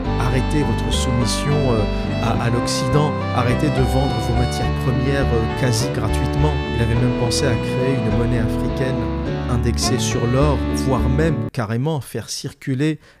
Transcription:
X:1
M:4/4
L:1/16
Q:1/4=104
K:Ador
V:1 name="Fiddle"
A6 c2 d2 e4 e3/2 B/2 | c6 d2 e2 f4 f2 | F6 A2 B2 A2 A4 | B12 z4 |
[K:D] z4 F A F2 D8 |]
V:2 name="Harmonium"
[DGA]16 | [EGc]12- [EGc]2 [DFA]2- | [DFA]16 | [B,EA]16 |
[K:D] [Fc]16 |]
V:3 name="Steel-string acoustic guitar"
[G,A,DG]4 [G,A,DG]4 [G,A,DG]4 [G,A,DG]2 [A,DG]2 | [C,E,G,CG]2 [G,CG]2 [E,G,CG]4 [C,E,G,CG]4 [E,G,CG]2 [A,DF]2 | [D,A,DF]2 [A,DF]2 [D,A,DF]4 [D,A,DF]4 [D,A,DF]2 [A,DF]2 | [E,,B,,E,A,B,E]2 [E,A,B,E]2 [E,A,B,E]4 [E,,B,,E,A,B,E]4 [E,A,B,E]2 [E,A,B,E]2 |
[K:D] [D,A,CF]4 [D,A,CF]2 [A,CF]2 [D,A,CF]2 [A,CF]2 [D,A,F]4 |]
V:4 name="Overdriven electric guitar"
[G,A,DG]6 [G,A,DG]6 [G,A,DG]4 | [C,E,G,CG]6 [C,E,G,CG]6 [C,E,G,CG]2 [D,A,DF]2- | [D,A,DF]4 [D,A,DF]6 [D,A,DF]4 z2 | [E,,B,,E,A,B,E]6 [E,,B,,E,A,B,E]6 [E,,B,,E,A,B,E]4 |
[K:D] [D,A,D]2 [D,A,]2 [D,A,]2 [D,A,]2 [D,A,D]2 [D,A,]2 [D,A,]2 [D,A,]2 |]
V:5 name="Upright bass" clef=bass
G,,,4 G,,,2 D,,2 G,,,2 G,,,2 G,,,2 G,,,2 | C,,2 C,,2 G,,4 C,,2 C,,2 ^C,,2 D,,2 | D,,4 D,,2 A,,,2 D,,2 D,,2 D,,2 D,,2 | E,,,2 E,,,2 B,,,4 E,,,2 E,,,2 ^C,,4 |
[K:D] D,,4 A,,,2 D,,2 D,,4 D,,2 A,,,2 |]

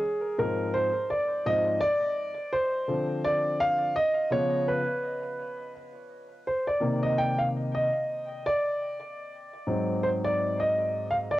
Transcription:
X:1
M:4/4
L:1/16
Q:"Swing 16ths" 1/4=84
K:Ablyd
V:1 name="Grand piano"
A2 B2 c2 d2 e2 d4 c2- | c2 d2 f2 e2 _d2 _c6 | z4 c d2 e g f2 e4 d- | d8 c d2 e3 f d |]
V:2 name="Grand piano" clef=bass
z2 [A,,F,C]2 z4 [A,,F,C]2 z6 | [D,F,C]6 z2 [_D,F,_C]2 z6 | z6 [C,E,B,]6 z4 | z6 [A,,_G,C]8- [A,,G,C]2 |]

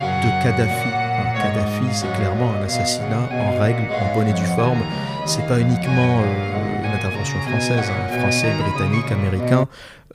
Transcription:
X:1
M:3/4
L:1/16
Q:1/4=94
K:F#
V:1 name="Violin"
f8 c d2 e | f e d2 e2 f2 g e f2 | e2 f2 g a2 b d e2 f | g f e2 f2 g2 a2 g2 |
f2 g2 a b d' c' z4 |]
V:2 name="Harpsichord"
[CFA]12 | [CFA]12 | [G,CB]12 | [CFA]12 |
[CFA]12 |]
V:3 name="Harpsichord" clef=bass
F,,4 A,,4 G,,4 | F,,2 A,,2 B,,2 C,2 B,,2 A,,2 | G,,2 E,,2 D,,2 C,,2 D,,2 E,,2 | F,,2 A,,2 G,,2 A,,2 C,2 B,,2 |
A,,2 B,,2 D,2 C,2 A,,2 B,,2 |]
V:4 name="Cello" clef=bass
F,,4 A,,4 G,,4 | F,,2 A,,2 B,,2 C,2 B,,2 A,,2 | G,,2 E,,2 D,,2 C,,2 D,,2 E,,2 | F,,2 A,,2 G,,2 A,,2 C,2 B,,2 |
A,,2 B,,2 D,2 C,2 A,,2 B,,2 |]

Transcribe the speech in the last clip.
de Kadhafi. Hein, Kadhafi, c'est clairement un assassinat en règle, en bonne et due forme. C'est pas uniquement euh, une intervention française. Hein. Français, britanniques, américains